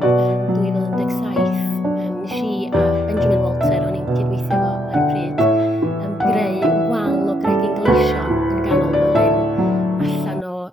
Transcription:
<<
  \new Staff \with { instrumentName = "Felt piano" } { \time 6/8 \key e \dorian \tempo 4. = 46 << { d''4. cis''4 r8 | d''8 d''8 e''4 g''8 fis''8 | e''4 fis''8 e''4 a'8 | b'4 cis''16 d''16 e''4. | } \\ { fis'4. r4. | g'4. r4. | cis''4. r4. | fis'4. a'4. | } >> }
  \new Staff \with { instrumentName = "Felt piano" } { \clef bass \time 6/8 \key e \dorian b,8 fis8 b8 fis8 d'8 b8 | e,8 b,8 d8 b,8 g8 d8 | a,8 e8 g8 e8 cis'8 g8 | d,8 a,8 d8 a,8 fis8 d8 | }
>>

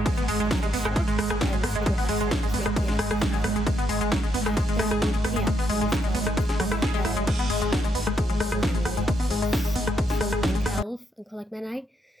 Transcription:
<<
  \new Staff \with { instrumentName = "Synth arpeggio sound" } { \clef bass \time 4/4 \key gis \minor \tempo 4 = 133 gis16 b16 gis16 gis16 fis16 gis16 b16 gis16 gis16 gis16 gis16 gis'16 fis16 gis16 b16 gis16 | gis16 b16 gis16 gis16 fis16 gis16 b16 gis16 gis16 gis16 gis16 gis'16 fis16 gis16 b16 gis16 | gis16 b16 gis16 gis16 fis16 gis16 b16 gis16 gis16 gis16 gis16 gis'16 fis16 gis16 b16 gis16 | gis16 b16 gis16 gis16 fis16 gis16 b16 gis16 gis16 gis16 fis16 e'16 gis'16 gis16 e'16 gis16 |
gis16 b16 gis16 gis16 fis16 gis16 b16 gis16 gis16 gis16 gis16 gis'16 fis16 gis16 b16 gis16 | gis16 b16 gis16 gis16 fis16 gis16 b16 gis16 gis16 gis16 gis16 gis'16 fis16 gis16 b16 gis16 | }
  \new Staff \with { instrumentName = "Synth drone" } { \clef bass \time 4/4 \key gis \minor <gis, gis>1~ | <gis, gis>1~ | <gis, gis>1~ | <gis, gis>1 |
<gis, gis>1~ | <gis, gis>1 | }
  \new Staff \with { instrumentName = "Sub bass" } { \clef bass \time 4/4 \key gis \minor r16 gis,,16 gis,,16 gis,,16 r16 gis,,16 gis,,16 gis,,16 r16 gis,,16 gis,,16 gis,,16 r16 gis,,16 gis,,16 gis,,16 | r16 gis,,16 gis,,16 gis,,16 r16 gis,,16 gis,,16 gis,,16 r16 gis,,16 gis,,16 gis,,16 r16 gis,,16 gis,,16 gis,,16 | r16 gis,,16 gis,,16 gis,,16 r16 gis,,16 gis,,16 gis,,16 r16 gis,,16 gis,,16 gis,,16 r16 gis,,16 gis,,16 gis,,16 | r16 gis,,16 gis,,16 gis,,16 r16 gis,,16 gis,,16 gis,,16 r16 gis,,16 gis,,16 gis,,16 r16 gis,,16 gis,,16 gis,,16 |
r16 gis,,16 gis,,16 gis,,16 r16 gis,,16 gis,,16 gis,,16 r16 gis,,16 gis,,16 gis,,16 r16 gis,,16 gis,,16 gis,,16 | r16 gis,,16 gis,,16 gis,,16 r16 gis,,16 gis,,16 gis,,16 r16 gis,,16 gis,,16 gis,,16 r16 gis,,16 gis,,16 gis,,16 | }
  \new DrumStaff \with { instrumentName = "Drums" } \drummode { \time 4/4 <hh bd cymr>16 hh16 hho16 hh16 <hh bd cymr sn>16 hh16 hho16 <hh ss>16 <hh bd cymr>16 hh16 <hho ss>16 <hh ss>16 <hh bd cymr sn>16 hh16 <hho ss>16 hh16 | <hh bd cymr>16 hho16 hho16 hh16 <hh bd cymr sn>16 hh16 hho16 <hh ss>16 <hh bd cymr>16 <hh sn>16 <hho ss>16 <hh ss>16 <hh bd cymr sn>16 hh16 <hho ss>16 hh16 | <hh bd cymr>16 hh16 hho16 hh16 <hh bd cymr sn>16 hh16 hho16 <hh ss>16 <hh bd cymr>16 hh16 <hho ss>16 <hh ss>16 <hh bd cymr sn>16 hh16 <hho ss>16 hh16 | <hh bd cymr>16 hho16 hho16 hh16 <hh bd cymr sn>16 hh16 hho16 <hh ss>16 <hh bd cymr>16 <hh sn>16 <hho ss>16 <hh ss>16 <hh bd cymr sn>16 hh16 <hho ss>16 hh16 |
<cymc hh bd cymr>16 hh16 hho16 hh16 <hh bd cymr sn>16 hh16 hho16 <hh ss>16 <hh bd cymr>16 hh16 <hho ss>16 <hh ss>16 <hh bd cymr sn>16 hh16 <hho ss>16 hh16 | <hh bd cymr>16 hho16 hho16 hh16 <hh bd cymr sn>16 hh16 hho16 <hh ss>16 <hh bd cymr>16 <hh sn>16 <hho ss>16 <hh ss>16 <hh bd cymr sn>16 hh16 <hho ss>16 hh16 | }
>>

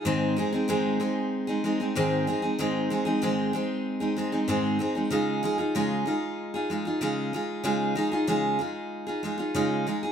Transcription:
\new Staff \with { instrumentName = "Steel-string acoustic guitar" } { \time 4/4 \key des \major \tempo 4 = 95 <aes, ees aes c' ees' aes'>8 <aes c' ees' aes'>16 <aes c' ees' aes'>16 <aes, ees aes c' ees' aes'>8 <aes c' ees' aes'>8. <aes c' ees' aes'>16 <aes c' ees' aes'>16 <aes c' ees' aes'>16 <aes, ees aes c' ees' aes'>8 <aes c' ees' aes'>16 <aes c' ees' aes'>16 | <aes, ees aes c' ees' aes'>8 <aes c' ees' aes'>16 <aes c' ees' aes'>16 <aes, ees aes c' ees' aes'>8 <aes c' ees' aes'>8. <aes c' ees' aes'>16 <aes c' ees' aes'>16 <aes c' ees' aes'>16 <aes, ees aes c' ees' aes'>8 <aes c' ees' aes'>16 <aes c' ees' aes'>16 | <des aes ees' f' aes'>8 <aes ees' f' aes'>16 <ees' f' aes'>16 <des aes ees' f' aes'>8 <aes ees' f' aes'>8. <ees' f' aes'>16 <aes ees' f' aes'>16 <ees' f' aes'>16 <des aes ees' f' aes'>8 <aes ees' f' aes'>8 | <des aes ees' f' aes'>8 <aes ees' f' aes'>16 <ees' f' aes'>16 <des aes ees' f' aes'>8 <aes ees' f' aes'>8. <ees' f' aes'>16 <aes ees' f' aes'>16 <ees' f' aes'>16 <des aes ees' f' aes'>8 <aes ees' f' aes'>16 <ees' f' aes'>16 | }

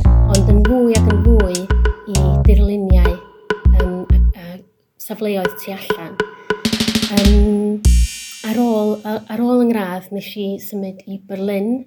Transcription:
<<
  \new Staff \with { instrumentName = "Analog synth bass" } { \clef bass \time 4/4 \key bes \minor \tempo 4 = 100 bes,,4 r8 f,8 r4. des,8 | r1 | r1 | r1 | }
  \new DrumStaff \with { instrumentName = "Drums" } \drummode { \time 4/4 bd8 hh16 bd16 ss8 hh16 ss16 bd16 ss16 hh16 <bd ss>16 ss8 hh8 | bd8. bd16 ss8. ss16 bd16 ss8 bd16 r4 | r4 ss8. ss16 r16 ss8 ss16 sn32 sn32 sn32 sn32 sn32 sn16 sn32 | <bd sn>4 <cymc bd>4 r4 r4 | }
>>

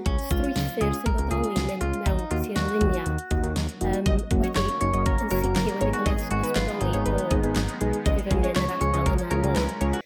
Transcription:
<<
  \new Staff \with { instrumentName = "Analog polysynth" } { \time 4/4 \key cis \mixolydian \tempo 4 = 120 r1 | r1 | dis''16 r8 cis''16 cis''16 r8 dis''16 cis''8 cis''16 r16 ais'16 r16 cis''16 r16 | dis''16 r8 b'16 b'16 r8 cis''16 b'8 dis''16 r4 r16 |
dis''16 r8 cis''16 cis''16 r8 dis''16 cis''8 cis''16 r16 b'16 r16 cis''16 r16 | }
  \new Staff \with { instrumentName = "Clean electric guitar" } { \time 4/4 \key cis \mixolydian cis'8 eis'4 gis'8 ais'8 gis'4 eis'8 | dis'8 eis'8 fis'2 r4 | r4 cis''8 cis''8 ais'8 ais'4~ ais'16 fis'16 | gis'8 fis'8 eis'8 dis'2 r8 |
r4 cis''8 cis''8 ais'8 ais'4~ ais'16 fis'16 | }
  \new Staff \with { instrumentName = "Synth keys" } { \time 4/4 \key cis \mixolydian r8 <gis cis' eis'>16 r8. <gis cis' eis'>16 r8. <gis cis' eis'>16 r8. <gis cis' eis'>16 r16 | r8 <ais dis' fis'>16 r8. <ais dis' fis'>16 r8. <ais dis' fis'>16 r8. <ais dis' fis'>16 r16 | r8 <fis ais cis' fis'>16 r8. <fis ais cis' dis'>16 <fis ais cis' fis'>16 r8 <fis ais cis' fis'>16 <fis ais cis' fis'>16 r8 <gis b dis' gis'>8~ | <gis b dis' gis'>16 r16 <gis b dis' gis'>16 r8. <gis b dis' gis'>16 <gis b dis' gis'>16 r8 <gis b dis' gis'>16 <gis b dis' gis'>16 r8 <gis b dis' gis'>16 r16 |
r8 <gis cis' eis' gis'>16 r8. <gis cis' eis' gis'>16 <gis cis' eis' gis'>16 r8 <gis cis' eis' gis'>16 <gis cis' eis' gis'>16 r8 <gis cis' eis' gis'>16 r16 | }
  \new Staff \with { instrumentName = "Analog synth pad" } { \time 4/4 \key cis \mixolydian << { r1 | r1 | <fis cis'>2.~ <fis cis'>8 <dis b>8~ | <dis b>1 |
<eis cis'>1 | } \\ { r1 | r1 | ais2.~ ais8 gis8~ | gis1~ |
gis1 | } >> }
  \new Staff \with { instrumentName = "Analog synth bass" } { \clef bass \time 4/4 \key cis \mixolydian cis,16 r16 cis,16 r16 cis,16 r16 cis,16 r8 cis,16 cis,16 r16 cis,16 r16 cis,16 r16 | dis,16 r16 dis,16 r16 dis,16 r16 dis,16 r16 dis,16 r16 dis,16 dis,16 dis,16 r16 eis,,16 r16 | fis,,16 r16 fis,,16 r16 fis,,16 r16 fis,,16 fis,,16 fis,,16 r16 fis,,16 fis,,16 fis,,16 r16 gis,,16 r16 | gis,,16 r16 gis,,16 r16 gis,,16 r16 gis,,16 gis,,16 gis,,16 r16 gis,,16 gis,,16 gis,,16 r16 b,,16 r16 |
cis,16 r16 cis,16 r16 cis,16 r16 cis,16 cis,16 cis,16 r16 cis,16 cis,16 cis,16 r16 cis,16 r16 | }
  \new DrumStaff \with { instrumentName = "Drums" } \drummode { \time 4/4 <hh bd>16 hh16 <hh bd>16 hh16 <hh sn>16 hh16 hh16 hh16 <hh bd>16 hh16 hh16 hh16 <hh sn>16 hh16 hh16 hh16 | <hh bd>16 hh16 hh16 hh16 <hh sn>16 hh16 <hh bd>16 hh16 hh16 hh16 <hh bd>16 hh16 <hh sn>16 hh16 hh16 hh16 | <hh bd>16 hh16 <hh bd>16 hh16 <hc hh sn>16 hh16 hh16 hh16 <hh bd>16 hh16 hh16 hh16 <hc hh sn>16 hh16 hh16 hh16 | <hh bd>16 hh16 hh16 hh16 <hc hh sn>16 hh16 hh16 hh16 hh16 hh16 <hh bd>16 hh16 <hc hh sn>16 hh16 hh16 hh16 |
<hh bd>16 hh16 <hh bd>16 hh16 <hc hh sn>16 hh16 hh16 hh16 <hh bd>16 hh16 hh16 hh16 <hc hh sn>16 hh16 hh16 hh16 | }
>>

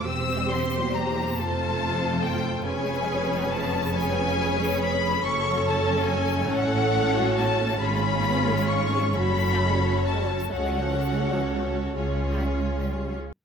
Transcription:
<<
  \new Staff \with { instrumentName = "Violin section" } { \time 6/8 \key f \major \tempo 4. = 46 e'''8 c'''8 bes''8 a''4 g''8 | \key fis \minor gis''4 a''8 gis''4 b''8 | cis'''8 a''8 gis''8 fis''4 a''8 | b''4 cis'''8 b''4 a''8 |
fis''4. r4. | }
  \new Staff \with { instrumentName = "Violin section" } { \time 6/8 \key f \major <g' c''>4. <a' c''>4. | \key fis \minor <b' cis''>4. <b' cis''>4. | <a' cis''>4. <a' cis''>4. | <gis' cis''>4. <a' cis''>4. |
<a' cis''>4. <gis' cis''>4~ <gis' cis''>16 r16 | }
  \new Staff \with { instrumentName = "Viola section" } { \time 6/8 \key f \major << { g'4. f'4. | \key fis \minor gis'4. gis'4. | a'4. a'8. fis'8. | eis'4. fis'4. |
fis'4. eis'4~ eis'16 r16 | } \\ { c'8. bes8. a4. | cis'4. cis'4. | cis'4. cis'4. | cis'4. cis'4. |
cis'4. cis'4~ cis'16 r16 | } >> }
  \new Staff \with { instrumentName = "Cello section" } { \clef bass \time 6/8 \key f \major e,4. f,4. | \key fis \minor eis,2. | fis,4. a,4. | gis,4. fis,4. |
cis,4. cis,4~ cis,16 r16 | }
  \new Staff \with { instrumentName = "Double bass section" } { \clef bass \time 6/8 \key f \major e,,4. f,,4. | \key fis \minor eis,,2. | fis,,4. a,,4. | gis,,4. fis,,4. |
cis,4. cis,4~ cis,16 r16 | }
>>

